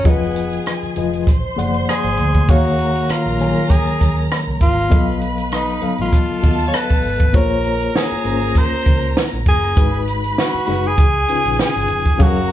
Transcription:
0.04 F1 F3 B3 F4 G#4 B4 D#5 G#5, kick, closed hi-hat
0.36 closed hi-hat
0.53 closed hi-hat
0.66 cross-stick, closed hi-hat
0.83 muted fingered electric bass stroke, closed hi-hat
0.96 F1 F3 F4 G#4 B4 D#5, closed hi-hat
1.13 closed hi-hat
1.27 A#1 C5 C6, kick, closed hi-hat
1.43 muted fingered electric bass stroke
1.56 F#1 F3 A#3 G#4 D5 F#5, closed hi-hat
1.74 closed hi-hat
1.89 G#4, cross-stick, closed hi-hat
2.04 G#1, closed hi-hat
2.17 D2, closed hi-hat
2.35 kick, closed hi-hat
2.48 D#2 D#3 A#3 F#4 G#4 A#4 C#5 F5 A#5, kick, closed hi-hat
2.65 closed hi-hat
2.79 closed hi-hat
2.96 closed hi-hat
3.09 F4, muted fingered electric bass stroke, cross-stick, closed hi-hat
3.26 A#1
3.39 D#3 F#3 A#3 G#4 C#5 G#5, cross-stick, closed hi-hat
3.56 closed hi-hat
3.70 G#4, kick, closed hi-hat
3.87 muted fingered electric bass stroke, closed hi-hat
4.01 D#2, kick, closed hi-hat
4.17 closed hi-hat
4.32 cross-stick, closed hi-hat
4.47 C2
4.60 G#1 F4, kick, closed hi-hat
4.78 closed hi-hat
4.90 B1 F#3 B3 A4 B4 D#5 F5 B5, kick, closed hi-hat
5.21 closed hi-hat
5.38 closed hi-hat
5.52 D#4, cross-stick, closed hi-hat
5.68 closed hi-hat
5.81 F#3 B3 A4 D#5 F5, muted fingered electric bass stroke, closed hi-hat
5.98 A1 F4, closed hi-hat
6.13 A4 A5, kick, closed hi-hat
6.30 muted fingered electric bass stroke
6.42 D#2 B3 F#4 A4 D#5 F5, kick, closed hi-hat
6.59 closed hi-hat
6.68 C#5
6.74 B4, cross-stick, closed hi-hat
6.89 B1, kick, closed hi-hat
7.02 G#1, open hi-hat
7.20 kick, closed hi-hat
7.33 A#1 A#3 F4 G#4 A#4 C5 C#5 A#5, kick, closed hi-hat
7.50 closed hi-hat
7.64 closed hi-hat
7.81 closed hi-hat
7.96 G#4, snare
8.11 muted fingered electric bass stroke, closed hi-hat
8.24 G#1 A#3 C#4 F4 G#4 C5, closed hi-hat
8.41 closed hi-hat
8.55 C5, kick, closed hi-hat
8.72 muted fingered electric bass stroke, closed hi-hat
8.86 C#2, kick, closed hi-hat
9.02 closed hi-hat
9.17 snare
9.32 A#1, closed hi-hat
9.46 F#1 G#4, kick, closed hi-hat
9.63 closed hi-hat
9.75 G#1 G#3 D#4 F#4 G#4 B4 B5, kick, closed hi-hat
9.94 closed hi-hat
10.07 closed hi-hat
10.24 closed hi-hat
10.38 F#4, snare
10.54 muted fingered electric bass stroke, closed hi-hat
10.67 F#1 G#3 D#4 F#4 G#4 B4, snare, closed hi-hat
10.83 G#4, closed hi-hat
10.98 C#2 G#4 G#5, kick, closed hi-hat
11.28 C#3 C#4 D#4 F4 B4, muted fingered electric bass stroke, closed hi-hat
11.44 A#1, closed hi-hat
11.59 G#4, snare
11.76 G#1
11.88 F1, closed hi-hat
12.05 kick, closed hi-hat
12.18 F#1 F#3 C#4 G#4 A4 A#4 F5 A#5, kick, closed hi-hat
12.22 F#4
12.27 A#4

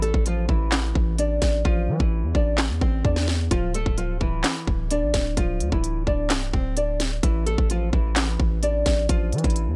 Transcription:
Already playing: A1
0.02 A3 A4, closed hi-hat
0.14 A1, kick
0.26 F3 F4, closed hi-hat
0.48 A1 E3 E4, kick
0.72 snare, clap, closed hi-hat
0.95 A1, kick
1.18 D4 D5, closed hi-hat
1.42 A1, kick, snare, closed hi-hat
1.65 A1 F3 F4, kick
1.88 E3
1.99 A1 E3 E4, kick
2.23 E2
2.35 A1 D4 D5, kick
2.58 snare, clap
2.70 E2
2.81 A1 C4 C5, kick
3.05 E2 D4 D5, kick
3.16 snare
3.28 snare
3.51 D1 F3 F4, kick, closed hi-hat
3.74 A3 A4, closed hi-hat
3.86 D1, kick
3.98 F3 F4, closed hi-hat
4.20 D1 E3 E4, kick
4.44 snare, clap, closed hi-hat
4.67 D1, kick
4.91 D4 D5, closed hi-hat
5.02 A1
5.14 D1, kick, snare, closed hi-hat
5.37 D1 F3 F4, kick, closed hi-hat
5.60 D2, closed hi-hat
5.72 D1 E3 E4, kick
5.84 closed hi-hat
6.07 D1 D4 D5, kick
6.30 C1, snare, clap, closed hi-hat
6.53 D1 C4 C5, kick
6.77 D4 D5, closed hi-hat
7.00 snare, closed hi-hat
7.23 A1 E3 E4, kick, closed hi-hat
7.46 A3 A4, closed hi-hat
7.58 A1, kick
7.70 F3 F4, closed hi-hat
7.93 A1 E3 E4, kick
8.16 snare, clap, closed hi-hat
8.40 A1, kick
8.63 D4 D5, closed hi-hat
8.86 A1, kick, snare, closed hi-hat
9.09 A1 F3 F4, kick, closed hi-hat
9.33 E3, closed hi-hat
9.38 closed hi-hat
9.44 A1 E3 E4, kick, closed hi-hat
9.50 closed hi-hat
9.56 closed hi-hat
9.67 E2

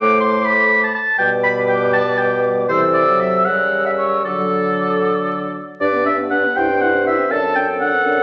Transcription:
Already playing: A2 A3 C5 D6
0.20 C6
0.45 B5
0.84 A5
0.95 A5
1.18 B2 G3 B4 G5 D6
1.44 B5
1.68 G5
1.93 A5
2.18 G5
2.69 C3 E3 A4 C5 E6
2.94 D5
3.07 F#3
3.20 E5
3.45 C#3 G3 A#4 F#5 E6
3.86 E5
3.98 C#5
4.24 D3 F#3 A4 D6
5.80 G2 D4 B4 D5
5.94 B3
6.05 D4 E5
6.19 B3
6.31 D4 F#5
6.44 B3
6.54 G2 E4 C5 G5
6.69 C4
6.81 E4 F#5
6.94 C4
7.05 E4 E5
7.19 C4
7.31 F#2 D4 A4 A5
7.44 C4
7.55 D4 G5
7.69 C4
7.79 D4 F#5
7.94 C4
8.05 F#2 D4
8.18 C4

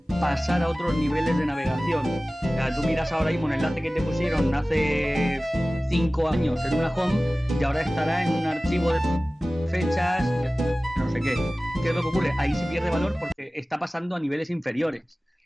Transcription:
0.09 D2 D3 F3 C4 D4 A4 F5
0.25 E5
0.37 F5
0.49 D3 F3 C4 D4 A4 G5
0.74 B5
0.87 A1 D3 F3 C4 D4 A4 C6
1.12 A5
1.26 D3 F3 C4 D4 A4 B5
1.52 G#5
1.65 A1 E3 G3 C4 E4 A4 A5
1.78 B5
1.91 A5
2.04 E3 G3 C4 E4 A4 G5
2.28 F5
2.42 E1 E3 G3 C4 E4 A4 E5
2.67 F5
2.82 E3 G3 C4 E4 A4 E5
3.07 D5
3.20 A1 E3 G3 C4 E4 A4 C5
3.46 E4
3.60 E3 G3 C4 E4 G4 A4
3.84 B4
3.98 A1 E3 G3 C4 E4 A4 C5
4.24 D5
4.36 G1 E3 G3 C4 E4 A4 B4
4.62 A#4
4.75 F1 F3 A3 C4 E4 A4
4.90 C5
5.03 E5
5.15 F3 A3 C4 E4 A4 G5
5.40 E5
5.54 C2 F3 A3 C4 E4 A4
5.92 F3 A3 C4 E4 A4
6.31 E1 E3 B3 D4 G#4 B4
6.56 F5
6.71 E3 B3 D4 G#4 B4 E5
6.96 D#5
7.08 B1 E3 B3 D4 G#4 B4 D5
7.49 E3 B3 D4 G#4 B4
7.73 F5
7.85 A1 E3 G3 C4 E4 A4 G5
8.25 E3 G3 C4 E4 A4
8.51 E5
8.64 D2 D3 F3 C4 D4 A4 F5
8.90 A5
9.03 D3 F3 C4 D4 A4
9.41 E2 E3 B3 D4 G#4 B4
9.68 E5
9.81 E3 B3 D4 G#4 B4 G#5
10.19 B1 E3 B3 D4 G#4 B4
10.45 E5
10.58 E3 B3 D4 G#4 B4 G#5
10.84 B5
10.96 A1 E3 G3 C4 E4 A4
11.22 E6
11.36 A1 E3 G3 C4 E4 A4 D6
11.60 B5
11.75 B1 E3 G3 C4 E4 A4 C6
11.88 D6
12.02 C6
12.13 C2 E3 G3 C4 E4 A4 B5
12.39 G5
12.52 D2 D3 F3 C4 D4 A4 F5
12.78 A4
12.92 D3 F3 C4 D4 A4 C5
13.17 E5

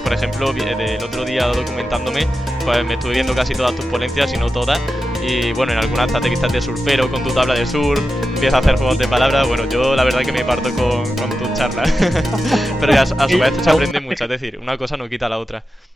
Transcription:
Already playing: A#5
0.06 G#1 G#2, kick, open hi-hat, shaker
0.19 open hi-hat, shaker
0.33 A#2, shaker
0.46 D#3, open hi-hat, shaker
0.59 G#2, cross-stick, open hi-hat, shaker
0.73 low woodblock, shaker
0.86 kick, shaker
1.00 A#3, open hi-hat, shaker
1.13 G#2, open hi-hat, shaker
1.27 open hi-hat
1.40 A#2, kick, shaker
1.53 D#2 D#3, open hi-hat, shaker
1.67 G#2, open hi-hat, shaker
1.80 cross-stick
1.93 D#2, low woodblock, shaker
2.07 A#3, shaker
2.14 open hi-hat
2.20 C2 G2, kick, open hi-hat, shaker
2.34 open hi-hat, shaker
2.47 C3, low woodblock, shaker
2.60 E3, open hi-hat, shaker
2.74 G2, cross-stick, open hi-hat, shaker
2.87 low woodblock, shaker
3.01 kick, shaker
3.14 C4, open hi-hat, shaker
3.19 open hi-hat
3.23 open hi-hat
3.27 A#1 G2, open hi-hat, shaker
3.32 open hi-hat
3.36 open hi-hat
3.41 open hi-hat
3.54 E2 C3, shaker
3.67 E3, open hi-hat, shaker
3.81 G2, open hi-hat, shaker
3.94 cross-stick, open hi-hat, shaker
4.08 shaker
4.21 C4, shaker
4.34 A#1 A#2 F3 A#3 D4 A#4 A#5, kick, shaker
4.48 open hi-hat, shaker
4.62 shaker
4.75 D3, open hi-hat, shaker
4.88 F3, cross-stick, shaker
4.92 cross-stick
4.95 cross-stick
4.98 A#3, cross-stick
5.02 cross-stick, low woodblock, shaker
5.05 cross-stick
5.08 cross-stick
5.12 F3, kick, cross-stick
5.16 shaker
5.28 open hi-hat, shaker
5.42 A#2, shaker
5.55 open hi-hat, shaker
5.69 kick, shaker
5.82 F1 D3, open hi-hat, shaker
5.95 F3, shaker
6.09 A#3, open hi-hat, shaker
6.22 F1 F3, low woodblock, shaker
6.35 open hi-hat, shaker
6.49 A#1 A#2, kick, shaker
6.62 open hi-hat, shaker
6.76 shaker
6.89 D3, open hi-hat, shaker
7.02 F3, cross-stick, shaker
7.16 A#3, low woodblock, shaker
7.25 F3, shaker
7.30 shaker
7.34 shaker
7.43 open hi-hat, shaker
7.56 A#2, shaker
7.69 open hi-hat, shaker
7.83 kick, shaker
7.96 A#1 D3, open hi-hat, shaker
8.09 F3, shaker
8.23 A#3, cross-stick, open hi-hat, shaker
8.36 F3, shaker
8.50 open hi-hat, shaker
8.63 G#1 G#2 G#3 D#4, kick, shaker
8.77 open hi-hat, shaker
8.86 shaker
8.91 shaker
9.03 A#2, open hi-hat, shaker
9.17 D#3, cross-stick, shaker
9.30 G#3, low woodblock, shaker
9.44 D#3, kick, shaker
9.57 open hi-hat, shaker
9.71 G#2, shaker
9.84 open hi-hat, shaker
9.97 kick, shaker
10.10 D#2 A#2, open hi-hat, shaker
10.24 D#3, shaker
10.37 G#3, cross-stick, open hi-hat, shaker
10.51 D#2 D#3, low woodblock, shaker
10.64 open hi-hat, shaker
10.66 open hi-hat
10.68 open hi-hat
10.71 open hi-hat
10.73 open hi-hat
10.75 G#1 G#2 C5, kick, open hi-hat, shaker
10.91 open hi-hat, shaker
11.05 shaker
11.17 A#2, open hi-hat, shaker
11.31 D#3, cross-stick, shaker
11.44 G#3, low woodblock, shaker
11.58 D#3, shaker
11.71 open hi-hat, shaker
11.84 D#2 G#2, shaker
11.98 open hi-hat, shaker
12.05 open hi-hat
12.11 A#1, kick, open hi-hat, shaker
12.18 open hi-hat
12.25 A#2, open hi-hat, shaker
12.28 open hi-hat
12.32 open hi-hat, shaker
12.35 D#3, open hi-hat
12.38 open hi-hat, shaker
12.41 open hi-hat
12.45 open hi-hat
12.48 G#3, cross-stick, open hi-hat
12.52 shaker
12.65 D#3, shaker
12.79 shaker
12.91 A#1 A#2 F3 A#3 D4 A#4, kick, shaker
13.05 open hi-hat, shaker
13.19 shaker
13.32 D3, open hi-hat, shaker
13.45 F3, cross-stick, shaker
13.58 A#3, low woodblock, shaker
13.72 F3, kick, shaker
13.85 open hi-hat, shaker

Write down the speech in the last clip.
Por ejemplo, el otro día documentándome, pues me estuve viendo casi todas tus ponencias, y no todas. Y bueno, en algunas te vistas de surfero con tu tabla de surf, empiezas a hacer juegos de palabras. Bueno, yo la verdad que me parto con, con tus charlas. Pero a, su vez se aprende mucho, es decir, una cosa no quita la otra.